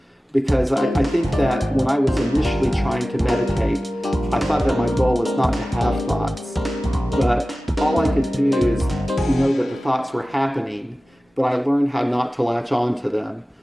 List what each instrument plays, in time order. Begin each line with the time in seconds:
0.48 slap bass F1, kick, closed hi-hat
0.67 closed hi-hat
0.76 fm electric piano G#3 D#4 F4 C5, closed hi-hat
0.95 slap bass G#1, kick, closed hi-hat
1.04 snare, closed hi-hat
1.23 slap bass F1, closed hi-hat
1.32 fm electric piano G#3 D#4 F4 D5, kick, closed hi-hat
1.51 closed hi-hat
1.61 slap bass G#1, closed hi-hat
1.79 closed hi-hat
1.89 closed hi-hat
2.07 slap bass G#1, fm electric piano G#3 D#4 F4 C5, kick, closed hi-hat
2.17 snare, closed hi-hat
2.35 slap bass F1, kick, closed hi-hat
2.45 slap bass G1, fm electric piano G3 D4 F4 A#4, kick, closed hi-hat
2.63 slap bass F#1, closed hi-hat
2.73 slap bass G1, kick, closed hi-hat
2.91 closed hi-hat
3.01 closed hi-hat
3.19 slap bass F1, kick, closed hi-hat
3.29 fm electric piano G3 D4 F4 A#4, snare, closed hi-hat
3.47 slap bass G1, closed hi-hat
3.57 kick, closed hi-hat
3.75 closed hi-hat
3.85 closed hi-hat
4.04 fm electric piano G3 D4 F4 G4, closed hi-hat
4.13 slap bass A#1, fm electric piano G4 A#4, kick, closed hi-hat
4.32 fm electric piano A#4 D5, closed hi-hat
4.41 slap bass G1, fm electric piano C5, snare, closed hi-hat
4.60 fm electric piano G4 A#4, kick, closed hi-hat
4.69 slap bass A#1, fm electric piano G#3 C4 D4 A#4, closed hi-hat
4.88 closed hi-hat
4.97 kick, closed hi-hat
5.16 closed hi-hat
5.25 fm electric piano G#3 C4 D4 A#4, closed hi-hat
5.44 slap bass G#1, kick, closed hi-hat
5.53 muted slap bass stroke, snare, closed hi-hat
5.72 slap bass A#1, closed hi-hat
5.81 fm electric piano G#3 C4 D4 G4, kick, closed hi-hat
6.00 closed hi-hat
6.09 slap bass G#1, closed hi-hat
6.28 closed hi-hat
6.37 closed hi-hat
6.56 slap bass A#1, fm electric piano G#3 C4 D4 A#4, kick, closed hi-hat
6.65 snare, closed hi-hat
6.84 slap bass A#1, kick, closed hi-hat
6.93 slap bass A#1, kick, closed hi-hat
7.12 slap bass B1, fm electric piano G#3 C4 D4 A#4, closed hi-hat
7.21 slap bass C2, kick, closed hi-hat
7.40 closed hi-hat
7.49 snare, closed hi-hat
7.68 slap bass D#2, kick, closed hi-hat
7.77 fm electric piano G3 C4 D#4 A#4, snare, closed hi-hat
7.96 slap bass D#2, closed hi-hat
8.05 kick, closed hi-hat
8.24 closed hi-hat
8.33 slap bass C3, closed hi-hat
8.52 fm electric piano G3 C4 D#4 C5, closed hi-hat
8.61 slap bass C3, kick, closed hi-hat
8.80 slap bass C2, kick, closed hi-hat
8.90 slap bass G1, snare, closed hi-hat
9.08 fm electric piano G3 C4 D#4 C5, closed hi-hat
9.18 slap bass F1, fm electric piano F3 C4 D#4 G#4, kick, crash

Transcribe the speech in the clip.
Because I, I think that when I was initially trying to meditate, I thought that my goal was not to have thoughts, but all I could do is know that the thoughts were happening, but I learned how not to latch on to them.